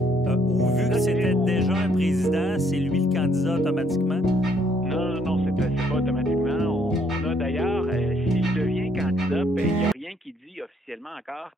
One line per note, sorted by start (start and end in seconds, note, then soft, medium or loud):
0.00 0.20 E2 soft
0.00 0.44 B2 soft
0.00 0.26 F#3 soft
0.00 0.91 E4 soft
0.00 0.91 G#4 soft
0.26 0.78 F#3 soft
0.59 1.11 B2 soft
0.91 1.20 E4 soft
0.91 1.20 G#4 soft
1.24 1.57 F#3 soft
1.57 2.85 F#2 soft
1.89 2.42 F#3 soft
2.24 2.53 D#4 soft
2.24 2.53 A#4 soft
2.56 3.09 C#3 soft
2.91 3.43 F#3 soft
3.23 3.76 C#3 soft
3.56 3.86 D#4 soft
3.56 3.86 A#4 soft
3.90 4.23 F#3 soft
4.24 5.53 B1 soft
4.57 5.10 F#3 soft
4.91 5.21 D#4 soft
4.91 5.21 B4 soft
5.25 5.57 F#2 soft
5.58 6.87 C#2 soft
5.93 6.45 B3 soft
6.25 6.55 E4 soft
6.25 6.55 G#4 soft
6.59 6.91 G#2 soft
6.91 8.21 E2 soft
7.25 7.78 B3 soft
7.58 7.88 F#4 soft
7.58 7.88 G#4 soft
7.91 8.25 B2 soft
8.26 8.93 B1 soft
8.60 8.91 D#4 soft
8.60 8.92 F#4 soft
8.95 9.62 F#2 soft
9.30 9.61 C#4 soft
9.30 9.61 G#4 soft
9.63 9.92 E2 soft
9.63 9.92 G#3 soft